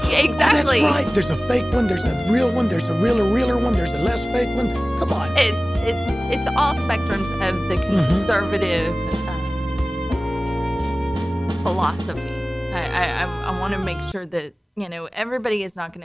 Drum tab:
HH |x-x-x-x-x-x-|x-x-x-x-x-x-|x-x-x-x-x-x-|x-x-x-x-x-x-|
SD |------o-----|------o-----|------o-----|----o-o-----|
BD |o---------o-|o---------o-|o---------o-|o---------o-|

HH |x-x-x-x-x-x-|x-x-x-------|------------|
SD |------o-----|----o-o-oooo|------------|
BD |o---------o-|o-----------|------------|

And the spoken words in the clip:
Oh, Exactly. that's right. There's a fake one. There's a real one. There's a realer, realer one. There's a less fake one. Come on. It's it's it's all spectrums of the Mm-hmm. conservative um, philosophy. I I, I, I want to make sure that you know everybody is not going